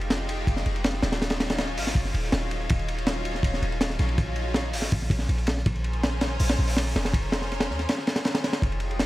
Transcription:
0.00 0.46 F1 loud
0.00 1.01 G#3 loud
0.00 1.01 D#4 loud
0.00 1.01 F4 loud
0.00 1.01 G4 loud
0.00 ride soft
0.10 snare loud
0.10 ride loud
0.29 ride medium
0.47 0.64 F1 loud
0.47 kick loud
0.47 ride medium
0.56 snare medium
0.66 1.02 F1 medium
0.66 ride medium
0.76 ride soft
0.84 snare loud
0.84 ride medium
0.94 snare soft
1.02 1.79 D#1 medium
1.02 1.20 G#3 medium
1.02 1.19 D#4 medium
1.02 1.19 F4 medium
1.02 1.20 G4 medium
1.02 snare loud
1.02 ride medium
1.12 snare loud
1.12 ride medium
1.21 2.12 F#3 loud
1.21 2.12 C#4 loud
1.21 2.12 D#4 loud
1.21 2.12 F4 loud
1.21 snare loud
1.21 ride medium
1.30 snare loud
1.30 ride medium
1.40 snare loud
1.40 ride medium
1.50 snare loud
1.50 ride medium
1.58 snare loud
1.58 ride medium
1.77 1.94 G#1 medium
1.77 open hi-hat medium
1.87 snare medium
1.95 2.12 F#1 medium
1.95 kick loud
1.95 ride medium
2.05 snare soft
2.14 2.31 D#1 loud
2.14 ride medium
2.23 2.67 F#3 medium
2.23 2.67 C#4 medium
2.23 2.67 D#4 medium
2.23 2.67 F4 loud
2.32 2.68 D#1 medium
2.32 snare loud
2.32 ride medium
2.51 ride medium
2.69 3.42 D#1 loud
2.69 3.97 F#3 loud
2.69 3.97 C#4 loud
2.69 3.97 D#4 loud
2.69 3.97 F4 loud
2.69 kick loud
2.69 ride loud
2.79 ride soft
2.88 ride medium
2.98 ride soft
3.07 snare loud
3.07 ride medium
3.25 ride medium
3.35 snare soft
3.43 3.60 D#1 medium
3.43 kick loud
3.43 ride medium
3.54 snare medium
3.62 3.98 D#1 medium
3.62 ride medium
3.72 ride soft
3.81 snare loud
3.81 ride medium
3.90 snare medium
3.99 4.75 A#1 medium
3.99 4.16 F#3 medium
3.99 4.16 C#4 medium
3.99 4.16 D#4 medium
3.99 4.16 F4 medium
3.99 snare soft
3.99 ride medium
4.09 ride soft
4.18 4.91 F#3 loud
4.18 4.91 C#4 medium
4.18 4.91 D#4 loud
4.18 4.91 F4 loud
4.18 kick loud
4.18 ride medium
4.36 ride medium
4.54 snare loud
4.54 ride medium
4.73 4.90 G#1 medium
4.73 open hi-hat medium
4.82 snare medium
4.92 5.09 A#1 medium
4.92 kick loud
4.92 ride medium
5.02 snare soft
5.10 5.27 A#1 loud
5.10 5.24 C#4 medium
5.10 5.24 G#4 medium
5.10 5.24 A#4 medium
5.10 5.24 C5 medium
5.10 kick medium
5.10 ride medium
5.19 snare medium
5.29 5.64 A#1 medium
5.29 ride medium
5.38 ride soft
5.47 snare loud
5.47 ride medium
5.57 snare soft
5.66 6.39 A#1 loud
5.66 6.93 C#4 loud
5.66 6.93 G#4 loud
5.66 6.93 A#4 loud
5.66 6.93 C5 loud
5.66 kick loud
5.66 ride medium
5.75 ride soft
5.84 ride medium
5.93 ride soft
6.03 snare loud
6.03 ride medium
6.21 snare loud
6.21 ride medium
6.40 6.57 A#1 medium
6.40 open hi-hat medium
6.49 snare loud
6.49 ride medium
6.59 6.94 A#1 medium
6.68 open hi-hat medium
6.77 snare loud
6.77 ride medium
6.96 7.71 F1 medium
6.96 7.12 C#4 medium
6.96 7.12 G#4 medium
6.96 7.12 A#4 medium
6.96 7.12 C5 medium
6.96 snare loud
6.96 ride medium
7.05 snare loud
7.05 ride medium
7.14 8.04 C#4 loud
7.14 8.04 G#4 loud
7.14 8.04 A#4 loud
7.14 8.04 C5 loud
7.14 kick loud
7.14 ride loud
7.32 snare loud
7.32 ride medium
7.42 snare soft
7.52 snare soft
7.52 ride medium
7.60 snare loud
7.60 ride medium
7.70 7.86 D#2 medium
7.70 snare soft
7.79 snare soft
7.79 ride medium
7.89 snare loud
7.89 ride medium
7.98 snare soft
8.07 snare medium
8.07 ride medium
8.15 8.60 C#4 medium
8.15 8.60 G#4 medium
8.15 8.60 A#4 medium
8.15 8.60 C5 loud
8.15 snare loud
8.15 ride medium
8.25 snare loud
8.25 ride medium
8.35 snare loud
8.35 ride medium
8.44 snare loud
8.44 ride medium
8.53 snare loud
8.53 ride medium
8.62 9.05 F1 loud
8.62 9.05 G#3 loud
8.62 9.05 D#4 loud
8.62 9.05 F4 loud
8.62 9.05 G4 loud
8.62 kick loud
8.62 ride medium
8.72 ride soft
8.80 ride medium
8.91 ride soft
8.99 snare loud
8.99 ride loud

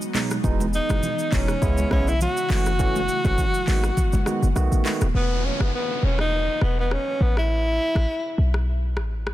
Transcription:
0.00 0.42 F#3 medium
0.00 2.47 G#3 medium
0.00 2.47 B3 medium
0.00 1.59 D#4 medium
0.00 0.43 F#4 medium
0.00 shaker medium
0.14 0.35 B2 medium
0.14 0.35 F#3 medium
0.14 0.36 G#3 medium
0.14 0.36 D#4 medium
0.14 clap loud
0.14 open hi-hat medium
0.14 high conga medium
0.14 shaker medium
0.31 cross-stick medium
0.31 shaker medium
0.44 0.80 E1 loud
0.44 0.65 B2 loud
0.44 0.65 E3 medium
0.44 1.60 E3 medium
0.44 0.65 G#3 medium
0.44 0.65 D#4 loud
0.44 1.61 G#4 medium
0.44 kick loud
0.44 shaker medium
0.60 high conga medium
0.60 shaker medium
0.73 1.35 D#4 loud
0.73 shaker soft
0.90 1.00 F#1 medium
0.90 1.08 B2 medium
0.90 1.09 E3 medium
0.90 1.09 G#3 medium
0.90 1.09 D#4 medium
0.90 cross-stick loud
0.90 high conga medium
0.90 shaker medium
1.03 low conga medium
1.03 shaker medium
1.19 shaker medium
1.32 1.55 E1 medium
1.32 1.53 B2 medium
1.32 1.53 E3 medium
1.32 1.53 G#3 medium
1.32 1.92 C#4 medium
1.32 1.53 D#4 medium
1.32 kick loud
1.32 clap medium
1.32 open hi-hat medium
1.32 high conga medium
1.32 shaker medium
1.48 cross-stick loud
1.48 shaker medium
1.61 1.85 C#2 loud
1.61 1.89 C#3 medium
1.61 3.66 C#3 medium
1.61 2.49 E3 medium
1.61 1.89 G#3 medium
1.61 1.89 B3 medium
1.61 2.49 E4 medium
1.61 1.89 E4 loud
1.61 kick medium
1.61 shaker medium
1.77 high conga medium
1.77 shaker medium
1.91 2.27 B1 medium
1.91 2.12 C#3 medium
1.91 2.12 G#3 medium
1.91 2.12 B3 medium
1.91 2.10 C#4 medium
1.91 2.12 E4 medium
1.91 kick medium
1.91 cross-stick medium
1.91 high conga medium
2.08 2.21 E4 loud
2.08 shaker medium
2.21 4.53 F#4 loud
2.21 low conga medium
2.21 shaker medium
2.37 shaker medium
2.50 3.08 F#1 loud
2.50 2.71 E3 medium
2.50 3.66 E3 medium
2.50 5.12 F#3 medium
2.50 2.71 A3 medium
2.50 3.66 A3 medium
2.50 2.71 C#4 medium
2.50 3.66 E4 medium
2.50 2.71 F#4 medium
2.50 clap loud
2.50 open hi-hat medium
2.50 high conga medium
2.50 shaker medium
2.66 cross-stick medium
2.66 shaker medium
2.79 3.00 E3 medium
2.79 3.00 A3 medium
2.79 3.00 C#4 medium
2.79 3.00 F#4 loud
2.79 kick loud
2.79 shaker medium
2.96 high conga medium
2.96 shaker medium
3.08 shaker soft
3.25 3.35 F#1 medium
3.25 3.44 E3 medium
3.25 3.44 A3 medium
3.25 3.44 C#4 medium
3.25 3.44 F#4 medium
3.25 kick loud
3.25 cross-stick loud
3.25 high conga medium
3.25 shaker medium
3.38 kick loud
3.38 low conga medium
3.38 shaker medium
3.54 shaker medium
3.67 3.91 G#1 loud
3.67 3.88 D#3 medium
3.67 5.13 D#3 medium
3.67 3.88 G#3 medium
3.67 4.55 G#3 medium
3.67 4.55 B3 medium
3.67 3.88 B3 medium
3.67 5.13 F#4 medium
3.67 3.89 F#4 medium
3.67 clap loud
3.67 open hi-hat medium
3.67 high conga medium
3.67 shaker medium
3.84 cross-stick loud
3.84 shaker medium
3.97 kick medium
3.97 low conga medium
3.97 shaker medium
4.13 4.24 F#1 medium
4.13 high conga medium
4.13 shaker medium
4.26 4.47 D#3 medium
4.26 4.47 G#3 medium
4.26 4.47 B3 medium
4.26 4.47 F#4 medium
4.26 cross-stick loud
4.26 high conga medium
4.26 shaker medium
4.42 4.53 F#1 medium
4.42 shaker medium
4.55 4.68 B1 loud
4.55 4.83 D#3 medium
4.55 4.83 A3 medium
4.55 5.14 A3 medium
4.55 5.14 B3 medium
4.55 4.83 B3 medium
4.55 4.83 F#4 loud
4.55 cross-stick medium
4.55 low conga medium
4.55 shaker medium
4.72 4.82 A1 medium
4.72 shaker soft
4.85 5.06 D#3 medium
4.85 5.06 A3 medium
4.85 5.06 B3 medium
4.85 5.06 F#4 medium
4.85 clap loud
4.85 open hi-hat medium
4.85 high conga medium
4.85 shaker medium
5.01 5.12 D#1 medium
5.01 cross-stick loud
5.01 shaker medium
5.14 5.50 E1 loud
5.14 5.47 B3 medium
5.14 downlifter medium
5.45 5.63 C#4 medium
5.60 5.71 F#1 medium
5.60 5.74 B3 medium
5.60 cross-stick loud
5.75 6.06 B3 medium
6.03 6.49 E1 medium
6.03 6.20 C#4 medium
6.19 6.59 D#4 loud
6.19 cross-stick medium
6.61 6.97 E1 medium
6.61 6.77 B3 medium
6.61 cross-stick medium
6.79 6.94 B3 medium
6.91 7.23 C#4 medium
6.91 cross-stick medium
7.21 7.79 A1 medium
7.21 7.37 B3 medium
7.37 8.51 E4 loud
7.37 cross-stick medium
7.95 8.06 A1 medium
7.95 cross-stick loud
8.38 8.98 B1 medium
8.54 cross-stick medium
8.97 9.33 A1 medium
8.97 cross-stick medium
9.27 cross-stick medium

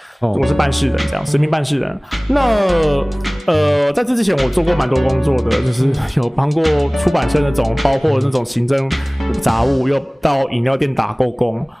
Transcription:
0.42 0.53 D2 loud
0.42 1.15 F#3 medium
0.42 1.15 D4 medium
0.42 1.15 C#5 medium
0.57 1.11 D2 medium
0.99 snare medium
0.99 clap loud
1.27 1.49 D3 medium
2.12 2.56 G#1 medium
2.12 snare medium
2.12 clap loud
2.40 2.59 F#3 medium
2.40 2.59 D4 medium
2.40 2.59 C#5 medium
2.69 2.80 G1 loud
2.69 3.41 G3 medium
2.69 3.41 F#4 medium
2.69 3.42 B4 medium
2.69 closed hi-hat medium
2.83 3.37 G1 medium
2.83 closed hi-hat medium
3.12 closed hi-hat soft
3.26 snare medium
3.26 clap loud
3.26 closed hi-hat medium
3.40 closed hi-hat soft
3.54 3.76 G2 medium
3.68 closed hi-hat medium
3.82 closed hi-hat medium
3.96 closed hi-hat medium
4.25 closed hi-hat medium
4.39 4.82 G1 loud
4.39 snare medium
4.39 clap loud
4.39 closed hi-hat medium
4.53 closed hi-hat medium
4.67 4.85 G3 medium
4.67 4.85 F#4 medium
4.67 4.85 B4 medium
4.81 closed hi-hat medium
4.95 5.06 D2 loud
4.95 5.68 F#3 medium
4.95 5.68 D4 medium
4.95 5.68 C#5 medium
4.95 closed hi-hat medium
5.09 5.64 D2 medium
5.09 closed hi-hat medium
5.38 closed hi-hat soft
5.52 snare medium
5.52 clap loud
5.52 closed hi-hat medium
5.66 closed hi-hat soft
5.80 6.02 D3 medium
5.94 closed hi-hat medium
6.09 closed hi-hat medium
6.23 closed hi-hat medium
6.51 closed hi-hat medium
6.65 7.09 D2 medium
6.65 snare medium
6.65 clap loud
6.65 closed hi-hat medium
6.80 closed hi-hat medium
6.93 7.12 F#3 medium
6.93 7.12 D4 medium
6.93 7.12 D5 medium
7.08 closed hi-hat medium
7.22 7.33 A1 loud
7.22 7.94 G3 medium
7.22 7.94 C#4 medium
7.22 7.94 A4 medium
7.22 closed hi-hat medium
7.36 7.90 A1 medium
7.36 closed hi-hat medium
7.65 closed hi-hat soft
7.78 snare medium
7.78 clap loud
7.78 closed hi-hat medium
7.93 closed hi-hat soft
8.07 8.29 A2 medium
8.21 closed hi-hat medium
8.35 closed hi-hat medium
8.49 closed hi-hat medium
8.78 closed hi-hat medium
8.92 9.35 C#2 loud
8.92 snare medium
8.92 clap loud
8.92 closed hi-hat medium
9.06 closed hi-hat medium
9.20 9.38 G3 medium
9.20 9.38 C#4 medium
9.20 9.38 A4 medium
9.34 closed hi-hat medium
9.48 9.75 D2 medium
9.48 9.75 F#3 medium
9.48 9.75 D4 medium
9.48 9.75 C#5 medium
9.48 kick loud
9.48 floor tom loud
9.48 open hi-hat medium

